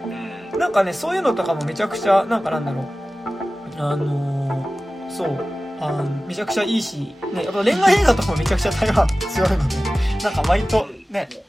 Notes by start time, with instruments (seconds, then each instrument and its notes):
Already playing: analog synth pad F3 A4 G5
0.04 synth stab A#3 F4 G4 A4, analog synth pad A#3 D5
0.53 synth stab A#3 F4 G4 A4
0.68 synth stab A#3 F4 G4 A4
1.27 synth stab A#3 F4 G4 A4
1.42 synth stab A#3 F4 G4 A4
1.92 synth stab A#3 F4 G4 A4
2.02 synth stab A#3 F4 G4 A4
2.51 synth stab A#3 F4 G4 A4
2.66 synth stab A#3 F4 G4 A4
3.26 synth stab A#3 F4 G4 A4
3.40 synth stab A#3 F4 G4 A4
3.90 synth stab A#3 F4 G4 A4
4.00 analog synth pad F3 C4 A4 E5 G5, synth stab E4 F4 G4 A4
4.50 synth stab E4 F4 G4 A4
4.64 synth stab E4 F4 G4 A4
5.24 synth stab E4 F4 G4 A4
5.39 synth stab E4 F4 G4 A4
5.88 synth stab E4 F4 G4 A4
5.98 synth stab E4 F4 G4 A4
6.48 synth stab E4 F4 G4 A4
6.63 synth stab E4 F4 G4 A4
6.98 reverse cymbal
7.22 synth stab E4 F4 G4 A4
7.37 synth stab E4 F4 G4 A4
7.72 snare
7.87 snare
7.97 fingered electric bass G1, synth stab A#3 F4 A4, analog synth pad A#3 G4 G5 A5, clean electric guitar E4, kick, closed hi-hat, shaker
8.12 clap, shaker
8.22 open hi-hat, shaker
8.36 fingered electric bass G1, clean electric guitar F4, closed hi-hat, shaker
8.46 synth stab A#3 F4 G4, kick, snare, clap, closed hi-hat, shaker
8.61 synth stab A#3 F4 A4, snare, closed hi-hat, shaker
8.71 fingered electric bass G1, clean electric guitar A4, snare, open hi-hat, shaker
8.86 fingered electric bass G1, closed hi-hat, shaker
8.96 kick, closed hi-hat, shaker
9.11 fingered electric bass G1, closed hi-hat, shaker
9.21 synth stab A#3 F4 A4, open hi-hat, shaker
9.35 fingered electric bass D2, synth stab A#3 F4 A4, snare, closed hi-hat, shaker
9.46 kick, snare, clap, closed hi-hat, shaker
9.60 snare, shaker
9.70 clean electric guitar G4, open hi-hat, shaker
9.85 synth stab A#3 F4 A4, closed hi-hat, shaker
9.95 synth stab A#3 F4 A4, kick, closed hi-hat, shaker
10.10 fingered electric bass G2, snare, closed hi-hat, shaker
10.20 open hi-hat, shaker
10.35 fingered electric bass G1, closed hi-hat, shaker
10.45 synth stab A#3 F4 G4, kick, snare, clap, closed hi-hat, shaker
10.59 synth stab A#3 F4 A4, closed hi-hat, shaker
10.69 fingered electric bass G1, clean electric guitar F4, open hi-hat, shaker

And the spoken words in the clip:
なんかね、そういうのとかもめちゃくちゃ、なんかなんだろう、あのーそう、あのめちゃくちゃいいし、ね、やっぱ恋愛映画とかもめちゃくちゃ台湾強いので、なんか割とね、